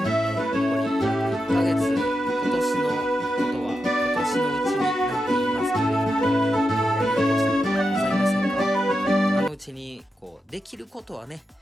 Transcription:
X:1
M:12/8
L:1/16
Q:3/8=126
K:Bm
V:1 name="Tin whistle"
z24 | z24 | d'4 a2 b4 g2 f4 a2 b4 f2 | a2 a2 a2 b4 a2 a4 b2 c'6 |
d'3/2 g'/2 f'2 e'2 d'4 c'2 d'2 b2 c'2 d'4 b2 |]
V:2 name="Accordion"
e4 B2 c4 A2 G4 A2 B2 A2 c2 | B16- B4 z4 | d4 A2 B4 G2 F4 A2 B4 F2 | A2 A2 A2 B4 A2 A4 B2 c6 |
d2 f2 e2 d4 c2 d2 B2 c2 d4 B2 |]
V:3 name="Steel-string acoustic guitar"
[A,,A,CEA]4 [A,CEA]2 [A,,A,CEA]4 [CEA]2 [A,,A,CEA]4 [A,CEA]2 [A,,A,CEA]4 [CEA]2 | [B,DFB]4 [B,DFB]2 [B,DFB]4 [DFB]2 [B,DFB]4 [B,DFB]2 [B,DFB]4 [DFB]2 | [B,DFB]4 [B,DFB]2 [B,DFB]4 [DFB]2 [B,DFB]4 [B,DFB]2 [B,DFB]4 [DFB]2 | [A,,A,CEA]4 [A,CEA]2 [A,,A,CEA]4 [CEA]2 [A,,A,CEA]4 [A,CEA]2 [A,,A,CEA]4 [CEA]2 |
[G,B,DG]4 [G,B,DG]2 [G,B,DG]4 [B,DG]2 [G,B,DG]4 [G,B,DG]2 [G,B,DG]4 [B,DG]2 |]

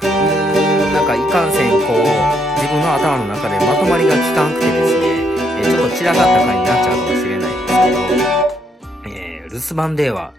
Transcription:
X:1
M:4/4
L:1/16
Q:"Swing 16ths" 1/4=118
K:D
V:1 name="Twelve-string acoustic guitar"
[G,DG_B]2 [G,DGB]2 [G,DGB]2 [G,DGB] [DGB]3 [G,DGB]2 [G,DGB] [DGB] [D,DFA] [DFA] | [D,DFA]2 [D,DFA]2 [D,DFA]2 [D,DFA] [DFA]3 [D,DFA]2 [D,DFA] [DFA] [B,EGB] [EGB] | [E,B,EGB]2 [B,EGB]2 [E,B,EGB]2 [B,EGB] [EGB]3 [B,EGB]2 [E,B,EGB] [EGB] [B,DFc] [B,DFc] | [B,,F,B,DFc]2 [B,DFc]2 [B,,F,B,DFc]2 [B,DFc] [B,DFc]3 [B,DFc]2 [B,,F,B,DFc] [B,DFc] [B,DFc] [B,DFc] |
[D,F,A,DFd]2 z12 z2 |]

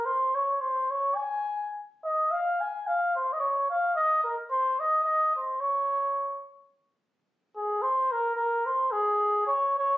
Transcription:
X:1
M:2/4
L:1/16
Q:"Swing" 1/4=108
K:Db
V:1 name="Muted trumpet"
c2 d2 c2 d2 | a4 z2 e2 | f2 a2 f2 c3/2 e/2 | d2 f2 e2 B2 |
c2 e2 e2 c2 | d6 z2 | z6 A2 | c2 B2 B2 c2 |
A4 d2 d2 |]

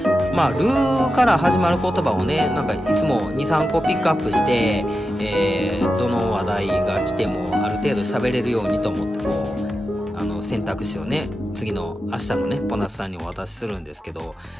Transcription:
X:1
M:12/8
L:1/16
Q:3/8=37
K:C#m
V:1 name="Upright piano"
d3 e f2 g4 f2 d3 e f2 g4 B2 | c3 d e2 f4 d2 c6 z4 B2 |]
V:2 name="Upright piano" clef=bass
F,, C, A C, A, C, F,, F, A F, A, F, G,, D, G D, F, D, C,, G,, G G,, E, G,, | F,, F, A F, D, F, G,, G, G G, D, G, C,, G,, G G,, E, G,, F,, G,, G G,, C G,, |]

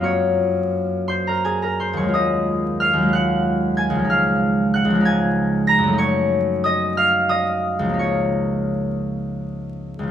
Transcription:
X:1
M:6/8
L:1/16
Q:3/8=60
K:Db
V:1 name="Harp"
[dfd'f']6 [cc'] [Bb] [Aa] [Bb] [cc'] [dd'] | [ee']4 [ff']2 [gg']4 [aa']2 | [ff']4 [gg']2 [aa']4 [bb']2 | [dd']4 [ee']2 [ff']2 [ee']4 |
[dd']12 |]
V:2 name="Harp" clef=bass
[G,,G,B,F]12 | [E,,G,A,F]6 [E,,G,A,F]6 | [D,,F,A,E]6 [D,,F,A,E]6 | [G,,G,=A,E]12 |
[D,,F,B,E]12 |]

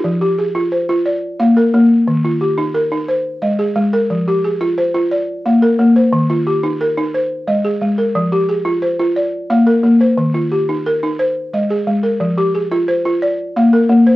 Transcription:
X:1
M:12/8
L:1/16
Q:3/8=118
K:Fdor
V:1 name="Balafon"
E z G2 A4 c4 d4 f2 B6 | z2 F2 G4 B4 c4 e2 A4 B2- | B2 G2 A4 c4 d4 f2 B4 c2- | c2 F2 G4 B4 c4 e2 A4 B2- |
B2 G2 A4 c4 d4 f2 B4 c2- | c2 F2 G4 B4 c4 e2 A4 B2- | B2 G2 A4 c4 d4 f2 B4 c2 |]
V:2 name="Balafon"
F,4 z2 F4 F2 z4 B,4 B,4 | E,4 z2 E4 E2 z4 A,4 A,4 | F,4 z2 F4 F2 z4 B,4 B,4 | E,4 z2 E4 E2 z4 A,4 A,4 |
F,4 z2 F4 F2 z4 B,4 B,4 | E,4 z2 E4 E2 z4 A,4 A,4 | F,4 z2 F4 F2 z4 B,4 B,4 |]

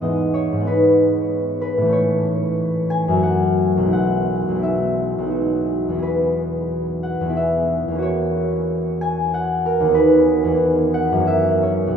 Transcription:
X:1
M:3/4
L:1/8
Q:1/4=90
K:E
V:1 name="Harp"
[Bd] c B3 B | c3 g f2 | f2 e2 z2 | [K:Elyd] B3 f e2 |
c3 g f A | B3 f e c |]
V:2 name="Harp"
[G,,G,B,D]2 [G,,G,B,D]4 | [A,,E,A,C]4 [F,,F,A,C]2 | [B,,,G,B,E]2 [B,,,G,B,E]2 [B,,,B,DF]2 | [K:Elyd] [E,,B,EG]4 [E,,B,EG]2 |
[E,,A,CF]6 | [D,,B,DF]2 [E,,B,DG]2 [F,,A,CF]2 |]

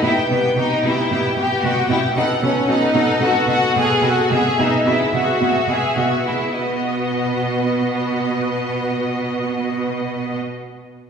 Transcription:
X:1
M:4/4
L:1/8
Q:1/4=109
K:B
V:1 name="Violin section"
=g g g g g g g g | f f f f f f f f | e e e e e e e e | d8- |
d8 |]
V:2 name="Violin section"
E B, D E2 =G F E | D C D2 F F G F | G D E F2 G F E | B,8- |
B,8 |]
V:3 name="Viola section"
[B,=G] [B,G] [B,G] [B,G] [B,G] [B,G] [B,G] [B,G] | [B,=A] [B,A] [B,A] [B,A] [B,A] [B,A] [B,A] [B,A] | [B,G] [B,G] [B,G] [B,G] [B,G] [B,G] [B,G] [B,G] | [B,F]8- |
[B,F]8 |]
V:4 name="Cello section" clef=bass
B,, B,, B,, B,, B,, B,, B,, B,, | B,, B,, B,, B,, B,, B,, B,, B,, | B,, B,, B,, B,, B,, B,, B,, B,, | B,,8- |
B,,8 |]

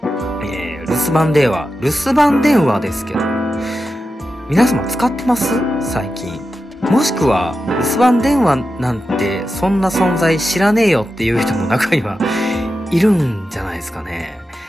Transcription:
X:1
M:4/4
L:1/8
Q:"Swing 16ths" 1/4=106
K:G
V:1 name="Hollow-body jazz guitar"
[G,B,DFB]3 [G,B,DFB]4- [G,B,DFB] | [A,CEGB]3 [A,CEGB]4- [A,CEGB] | [G,CDEB]3 [G,CDEB]4- [G,CDEB] | [G,CDEA]3 [G,CDEA]4- [G,CDEA] |
[G,B,DFB]3 [G,B,DFB]4- [G,B,DFB] | [A,CEGB]3 [A,CEGB]4- [A,CEGB] |]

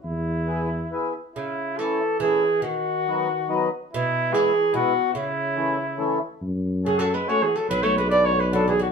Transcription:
X:1
M:3/4
L:1/8
Q:1/4=142
K:E
V:1 name="Flugelhorn"
E4- E z | [K:A] E2 A2 G2 | F4- F z | E2 G2 F2 |
E4- E z | z2 (3G A B (3c G A | (3B c B (3d c B (3A G F |]
V:2 name="Accordion"
z2 [B,EG] z [B,EG] z | [K:A] z2 [A,CE] z [A,CE] z | z2 [F,B,^D] z [F,B,D] z | z2 [G,B,E] z [G,B,E] z |
z2 [E,A,CE] z [E,A,CE] z | z2 [A,CF] z [A,CF] z | z2 [B,DF] z [B,DF] z |]
V:3 name="Oud" clef=bass
z6 | [K:A] C,2 E,2 E,2 | ^D,4- D, z | B,,2 E,2 B,,2 |
C,4- C, z | z2 (3C, F, G, (3A, E, F, | (3F, A, G, (3B, A, G, (3F, E, D, |]
V:4 name="Tuba" clef=bass
E,,6 | [K:A] z6 | z6 | z6 |
z6 | F,,6 | B,,,6 |]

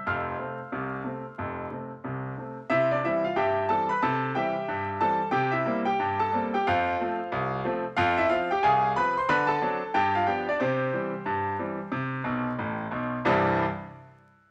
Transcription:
X:1
M:2/4
L:1/16
Q:"Swing 16ths" 1/4=91
K:F
V:1 name="Grand piano"
[fc'f']8- | [fc'f']6 z2 | [K:C] [Ee] [Dd] [Ee] [Ff] [Geg]2 [Aa] [Bb] | [Aa]2 [Geg]4 [Aa]2 |
[Gg] [Ee]2 [Gg]2 [Aa]2 [Gg] | [Fcf]6 z2 | [Ff] [Ee] [Ff] [Gg] [_Af_a]2 [Bb] [cc'] | [Bb] [Aa]3 [Gg] [Ff] [Gg] [Dd] |
[CGc]8- | [CGc]6 z2 | [C,,G,,E,G,CE]2 z6 |]
V:2 name="Grand piano" clef=bass
[F,,,F,,]2 [C,A,C]2 [C,,C,]2 [C,A,C]2 | [F,,,F,,]2 [C,A,C]2 [C,,C,]2 [C,A,C]2 | [K:C] C,2 [E,G,C]2 G,,2 [E,G,C]2 | C,2 [E,G,C]2 G,,2 [E,G,C]2 |
C,2 [G,_B,C]2 G,,2 [G,B,C]2 | F,,2 [F,A,C]2 C,,2 [F,A,C]2 | F,,2 [F,C]2 C,,2 [F,C]2 | D,2 [^F,CD]2 G,,2 [=F,B,D]2 |
C,2 [E,G,C]2 G,,2 [E,G,C]2 | C,2 [B,,,B,,]2 [A,,,A,,]2 [B,,,B,,]2 | z8 |]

